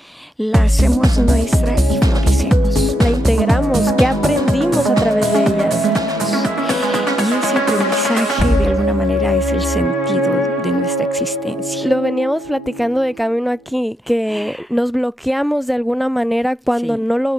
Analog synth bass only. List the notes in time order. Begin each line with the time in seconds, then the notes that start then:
0.79 C#2
1.28 C#2
1.77 C#2
2.26 C#2
2.76 G#1
3.25 C#2
3.74 G#1
4.23 G#1
4.72 E1
5.22 E1
5.71 E1
6.20 E1
6.69 A1
7.18 C#2
7.68 A1
8.17 A1
8.41 C#2